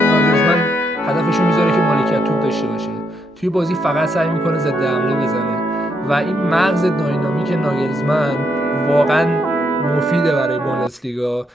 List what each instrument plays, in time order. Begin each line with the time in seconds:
Already playing: bass trombone E2, french horn G#3, trumpet B3 B4, trombone B3
0.33 trumpet C#5
0.54 trumpet B4
0.96 bass trombone A1, french horn A3, trombone C#4, trumpet C#4 A4
3.52 bass trombone A1, trombone E3, french horn C#4, trumpet E4 C#5
4.32 trumpet A4
4.72 french horn A3, trumpet F#4
5.12 trumpet E4
5.90 bass trombone A1, trombone F#3, french horn A3, trumpet D4 D5
6.30 trombone D3
6.70 trombone E3
7.08 trombone F#3, trumpet B4
7.47 trombone F#3
7.86 trombone D3
8.26 bass trombone G#1, trombone E3, french horn B3, trumpet D4
9.05 trumpet G#4
9.44 french horn B3, trumpet E4
9.83 trumpet D4
10.59 bass trombone A1, trombone E3, french horn A3, trumpet C#4 C#5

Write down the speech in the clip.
ناگرزمن هدفشو می‌ذاره که مالکیت توپ داشته باشه. توی بازی فقط سعی می‌کنه ضد حمله بزنه. و این مغز داینامیک ناگلزمن واقعا مفیده برای بوندسلیگا.